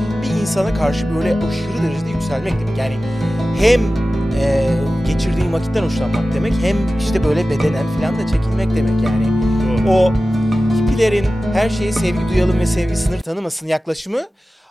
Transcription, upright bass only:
0, 0, Header, 1, 2, 480
1, 0, Start_track
1, 0, Tempo, 729040
1, 1644, Time_signature, 4, 2, 24, 8
1, 8700, End_track
2, 0, Start_track
2, 0, Title_t, "Upright bass"
2, 0, Program_c, 0, 32
2, 0, Note_on_c, 0, 33, 84
2, 419, Note_off_c, 0, 33, 0
2, 449, Note_on_c, 0, 33, 80
2, 900, Note_off_c, 0, 33, 0
2, 929, Note_on_c, 0, 33, 82
2, 1380, Note_off_c, 0, 33, 0
2, 1411, Note_on_c, 0, 32, 76
2, 1629, Note_off_c, 0, 32, 0
2, 1652, Note_on_c, 0, 33, 107
2, 2343, Note_off_c, 0, 33, 0
2, 2366, Note_on_c, 0, 33, 91
2, 2819, Note_off_c, 0, 33, 0
2, 2850, Note_on_c, 0, 33, 71
2, 3302, Note_off_c, 0, 33, 0
2, 3326, Note_on_c, 0, 31, 77
2, 3547, Note_off_c, 0, 31, 0
2, 3561, Note_on_c, 0, 33, 96
2, 4258, Note_off_c, 0, 33, 0
2, 4279, Note_on_c, 0, 33, 87
2, 4736, Note_off_c, 0, 33, 0
2, 4767, Note_on_c, 0, 33, 72
2, 5220, Note_off_c, 0, 33, 0
2, 5246, Note_on_c, 0, 31, 76
2, 5467, Note_off_c, 0, 31, 0
2, 5482, Note_on_c, 0, 33, 103
2, 6177, Note_off_c, 0, 33, 0
2, 6201, Note_on_c, 0, 33, 77
2, 6656, Note_off_c, 0, 33, 0
2, 6682, Note_on_c, 0, 33, 75
2, 7136, Note_off_c, 0, 33, 0
2, 7164, Note_on_c, 0, 33, 94
2, 8097, Note_off_c, 0, 33, 0
2, 8123, Note_on_c, 0, 33, 85
2, 8576, Note_off_c, 0, 33, 0
2, 8598, Note_on_c, 0, 33, 76
2, 8700, Note_off_c, 0, 33, 0
2, 8700, End_track
0, 0, End_of_file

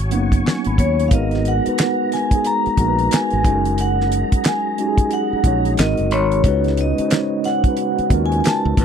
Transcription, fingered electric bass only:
0, 0, Header, 1, 3, 480
1, 0, Start_track
1, 0, Key_signature, 5, "minor"
1, 0, Tempo, 666667
1, 801, Time_signature, 4, 2, 24, 8
1, 6366, End_track
2, 0, Start_track
2, 0, Title_t, "Fingered electric bass"
2, 0, Program_c, 0, 33
2, 0, Note_on_c, 0, 32, 96
2, 95, Note_off_c, 0, 32, 0
2, 95, Note_on_c, 0, 30, 76
2, 302, Note_off_c, 0, 30, 0
2, 479, Note_on_c, 0, 32, 74
2, 569, Note_on_c, 0, 39, 87
2, 580, Note_off_c, 0, 32, 0
2, 778, Note_off_c, 0, 39, 0
2, 805, Note_on_c, 0, 32, 96
2, 1147, Note_off_c, 0, 32, 0
2, 2002, Note_on_c, 0, 34, 72
2, 2214, Note_off_c, 0, 34, 0
2, 2399, Note_on_c, 0, 32, 73
2, 2485, Note_off_c, 0, 32, 0
2, 2485, Note_on_c, 0, 30, 96
2, 3040, Note_off_c, 0, 30, 0
2, 3921, Note_on_c, 0, 34, 85
2, 4134, Note_off_c, 0, 34, 0
2, 4170, Note_on_c, 0, 32, 92
2, 4297, Note_off_c, 0, 32, 0
2, 4314, Note_on_c, 0, 30, 76
2, 4403, Note_off_c, 0, 30, 0
2, 4403, Note_on_c, 0, 32, 95
2, 4615, Note_off_c, 0, 32, 0
2, 4641, Note_on_c, 0, 37, 90
2, 4985, Note_off_c, 0, 37, 0
2, 5839, Note_on_c, 0, 39, 84
2, 6053, Note_off_c, 0, 39, 0
2, 6231, Note_on_c, 0, 37, 88
2, 6312, Note_off_c, 0, 37, 0
2, 6320, Note_on_c, 0, 33, 92
2, 6366, Note_off_c, 0, 33, 0
2, 6366, End_track
3, 0, Start_track
3, 0, Title_t, "Muted fingered electric bass strokes"
3, 1202, Note_on_c, 9, 29, 46
3, 1274, Note_off_c, 9, 29, 0
3, 1920, Note_on_c, 9, 29, 43
3, 1992, Note_off_c, 9, 29, 0
3, 3118, Note_on_c, 9, 29, 46
3, 3190, Note_off_c, 9, 29, 0
3, 3837, Note_on_c, 9, 29, 43
3, 3909, Note_off_c, 9, 29, 0
3, 5031, Note_on_c, 9, 29, 46
3, 5103, Note_off_c, 9, 29, 0
3, 5752, Note_on_c, 9, 29, 41
3, 5824, Note_off_c, 9, 29, 0
3, 6366, End_track
0, 0, End_of_file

